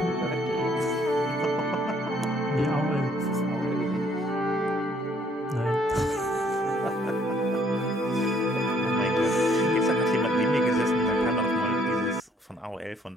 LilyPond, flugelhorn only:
\new Staff \with { instrumentName = "Flugelhorn" } { \time 4/4 \key c \lydian \tempo 4 = 59 fis'16 r16 e'8 d'4 c'4. r8 | g'4 r8 a'8 g'4 r4 | a'2 b'8 a'8 e'8. r16 | }